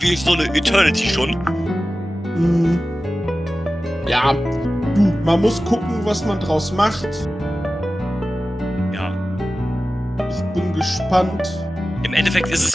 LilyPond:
<<
  \new Staff \with { instrumentName = "Hollow-body jazz guitar" } { \time 4/4 \key e \minor \tempo 4 = 151 r8 <f' f''>8 <d' d''>8 <bes bes'>8 <a a'>8 <g g'>8 <f f'>8 <e e'>8 | <fis fis'>8 r2. r8 | b'8 cis''8 d''8 c''8 cis''8 gis'8 e'8 b8 | cis'8 d'8 e'8 f'8 fis'2~ |
fis'4 r8 a'4. d''8 b'8~ | b'8 a'4. r2 | r4. dis''4. g''8 e''8~ | e''8 d''4. r4 b'4 | }
  \new Staff \with { instrumentName = "Nylon-string guitar" } { \time 4/4 \key e \minor << { <g ais dis'>4. <a ees' g'>4 <a ees' g'>4. | <b fis' a'>4 r8 <b fis' a'>4 <b fis' a'>4 <d' gis' cis''>8~ | <d' gis' cis''>4. <d' gis' cis''>4 <d' gis' cis''>4. | <fis cis' e'>4. <fis cis' e'>4 <fis cis' e'>4 <e ais d'>8~ |
<e ais d'>4. <e ais d'>4 <e ais d'>4. | <fis a d'>4. <fis a d'>4 <fis a d'>4 <a dis' g'>8~ | <a dis' g'>4. <a dis' g'>4 <a dis' g'>4. | <g d' fis'>4 r8 <g d' fis'>4 <g d' fis'>4 <c' e' a'>8 | } \\ { c2 f2 | g2 d2 | e2 b,2 | a,2 e2 |
fis,2 fis,2 | b,2 fis,2 | b,2 fis,2 | e2 b,2 | } >> }
  \new Staff \with { instrumentName = "Fingered electric bass" } { \clef bass \time 4/4 \key e \minor c,2 f,16 r16 c,4 f,8 | g,2 d,16 r16 d,4 g,8 | e,2 b,,16 r16 b,,4 b,,8 | a,,2 e,16 r16 e,4 a,,8 |
fis,,2 d,16 r16 d,4 fis,8 | b,,2 fis,16 r16 fis,4 b,,8 | b,,2 fis,16 r16 fis,4 b,,8 | e,2 b,,16 r16 b,,4 e,8 | }
>>